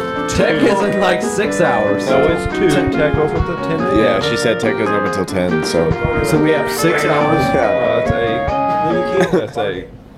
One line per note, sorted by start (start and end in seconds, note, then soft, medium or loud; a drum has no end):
0.00 0.33 F2 medium
0.00 0.37 A4 medium
0.00 0.37 C5 medium
0.15 0.50 D4 medium
0.15 0.51 D5 medium
0.15 high conga soft
0.15 maracas soft
0.37 1.37 G#2 medium
0.37 0.73 A#4 medium
0.37 0.72 D5 medium
0.37 high bongo soft
0.37 low bongo medium
0.37 high conga medium
0.37 maracas medium
0.58 0.76 G#3 medium
0.58 0.76 G#4 medium
0.58 high bongo soft
0.58 high conga medium
0.58 maracas soft
0.72 0.82 A#4 medium
0.72 0.82 D5 soft
0.80 0.97 D#3 medium
0.80 0.97 D#4 medium
0.80 1.23 B4 medium
0.80 1.23 D#5 medium
0.80 high bongo medium
0.80 high conga soft
0.80 maracas medium
1.01 1.36 F#3 medium
1.01 1.36 F#4 medium
1.01 high conga soft
1.01 maracas soft
1.22 1.47 G#4 medium
1.22 1.46 B4 medium
1.22 high bongo medium
1.22 high conga medium
1.22 maracas medium
1.43 1.83 G2 medium
1.43 1.61 D3 medium
1.43 1.61 D4 medium
1.43 2.08 B4 medium
1.43 2.08 D5 medium
1.43 high bongo soft
1.43 high conga soft
1.43 maracas soft
1.65 1.82 G3 medium
1.65 1.83 G4 medium
1.65 high bongo medium
1.65 high conga soft
1.65 maracas medium
1.86 2.06 G2 medium
1.86 2.21 D3 medium
1.86 2.21 D4 medium
1.86 high conga soft
1.86 maracas soft
2.07 3.08 F#2 medium
2.07 2.48 F4 medium
2.07 2.48 A4 medium
2.07 high bongo soft
2.07 low bongo medium
2.07 high conga medium
2.07 maracas medium
2.28 2.63 F3 medium
2.28 2.64 F4 medium
2.28 high bongo soft
2.28 maracas soft
2.50 2.91 D#4 medium
2.50 2.91 F#4 medium
2.50 high bongo medium
2.50 high conga soft
2.50 maracas medium
2.71 3.06 C#3 medium
2.71 3.06 C#4 medium
2.71 high conga soft
2.71 maracas soft
2.93 3.30 F4 medium
2.93 3.29 G#4 medium
2.93 high bongo medium
2.93 high conga medium
2.93 maracas medium
3.14 3.74 C#2 medium
3.14 3.49 F#3 medium
3.14 3.49 F#4 medium
3.14 high bongo soft
3.14 high conga soft
3.14 maracas soft
3.29 3.39 F4 medium
3.29 3.39 G#4 medium
3.35 3.79 F#4 medium
3.35 3.79 A#4 medium
3.35 high bongo medium
3.35 high conga soft
3.35 maracas medium
3.57 3.92 C#4 medium
3.57 3.92 C#5 medium
3.57 high conga soft
3.57 maracas soft
3.78 4.79 A#1 medium
3.78 4.19 G#4 medium
3.78 4.19 C#5 medium
3.78 high bongo soft
3.78 low bongo medium
3.78 high conga medium
3.78 maracas medium
3.99 4.17 G#3 medium
3.99 4.17 G#4 medium
3.99 high bongo soft
3.99 high conga medium
3.99 maracas soft
4.21 4.38 D3 medium
4.21 4.38 D4 medium
4.21 4.61 A#4 medium
4.21 4.61 D5 medium
4.21 high bongo medium
4.21 maracas medium
4.42 4.77 F3 medium
4.42 4.77 F4 medium
4.42 high conga soft
4.42 maracas soft
4.63 4.84 G4 medium
4.63 4.83 A#4 medium
4.63 high bongo medium
4.63 high conga medium
4.63 maracas medium
4.84 5.24 F2 medium
4.84 5.02 D3 medium
4.84 5.02 D4 medium
4.84 5.20 G#4 medium
4.84 5.20 C5 medium
4.84 high bongo soft
4.84 high conga soft
4.84 maracas soft
5.06 5.23 G#3 medium
5.06 5.24 G#4 medium
5.06 high bongo medium
5.06 high conga soft
5.06 maracas medium
5.27 5.47 F2 medium
5.27 5.62 D3 medium
5.27 5.63 D4 medium
5.27 high conga soft
5.27 maracas soft
5.48 6.49 D#2 medium
5.48 5.94 G4 medium
5.48 5.93 A#4 medium
5.48 high bongo medium
5.48 high conga medium
5.48 maracas medium
5.62 low bongo loud
5.70 6.05 G3 medium
5.70 6.05 G4 medium
5.70 maracas soft
5.77 low bongo loud
5.91 6.37 F4 medium
5.91 6.35 A#4 medium
5.91 high bongo medium
5.91 high conga soft
5.91 maracas medium
6.13 6.48 D#3 medium
6.13 6.48 D#4 medium
6.13 high conga soft
6.13 maracas soft
6.34 6.78 G4 medium
6.34 6.77 A#4 medium
6.34 high bongo medium
6.34 high conga medium
6.34 maracas medium
6.55 7.15 D#2 medium
6.55 6.90 A#3 medium
6.55 6.91 A#4 medium
6.55 high bongo soft
6.55 high conga soft
6.55 maracas soft
6.77 7.17 A4 medium
6.77 7.17 D5 medium
6.77 high bongo medium
6.77 high conga soft
6.77 maracas medium
6.98 7.33 D#4 medium
6.98 7.33 D#5 medium
6.98 high conga soft
6.98 maracas soft
7.19 8.20 F2 medium
7.19 7.65 D5 loud
7.19 7.64 G5 medium
7.19 high bongo soft
7.19 low bongo medium
7.19 high conga medium
7.19 maracas medium
7.40 7.58 C#4 medium
7.40 7.58 C#5 medium
7.40 high bongo soft
7.40 high conga medium
7.40 maracas soft
7.62 7.80 D#3 medium
7.62 7.80 D#4 medium
7.62 8.08 B4 loud
7.62 8.07 D#5 medium
7.62 high bongo medium
7.62 high conga soft
7.62 maracas medium
7.84 8.19 A3 medium
7.84 8.19 A4 medium
7.84 high conga soft
7.84 maracas soft
8.05 8.50 C#5 medium
8.05 8.49 F5 medium
8.05 high bongo medium
8.05 high conga medium
8.05 maracas medium
8.26 8.66 C#2 medium
8.26 8.44 D#3 medium
8.26 8.44 D#4 medium
8.26 high bongo soft
8.26 high conga soft
8.26 maracas soft
8.47 8.65 C#4 medium
8.47 8.65 C#5 medium
8.47 8.93 D#5 loud
8.47 8.92 G#5 medium
8.47 high bongo medium
8.47 high conga soft
8.47 maracas medium
8.69 8.89 B1 medium
8.69 9.04 D#3 medium
8.69 9.04 D#4 medium
8.69 high conga soft
8.69 maracas soft
8.90 9.27 A#1 medium
8.90 9.27 G#4 loud
8.90 9.27 C#5 medium
8.90 high bongo soft
8.90 low bongo medium
8.90 high conga medium
8.90 maracas medium
9.12 9.27 F3 medium
9.12 9.27 F4 medium
9.12 high bongo soft
9.12 maracas soft